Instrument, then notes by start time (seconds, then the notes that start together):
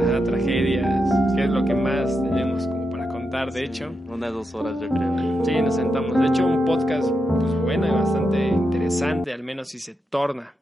grand piano
0.00 A#1 A#4
0.16 F3
0.29 G3
0.43 C#4
0.56 F2
0.70 F3
0.83 G3 G5
0.98 C#4
1.11 C2 F5
1.26 F3
1.42 A3
1.57 C4
1.70 C2 D5
1.86 G3
1.99 A#3 E5
2.17 C4
2.29 F2 F3 A3 C4 E5
2.99 F5
4.61 D4
4.91 F2 C4
5.23 A4
5.39 A#3
5.54 A3 F5
5.84 A#3 C5
6.15 C3 C4
6.44 A4
6.74 F5
7.01 A#3 C5
7.28 E2 A3
7.61 A#4
7.75 G3
7.89 A3 G5
8.21 G3 C5
8.51 F2 F3
8.81 A4
9.11 F5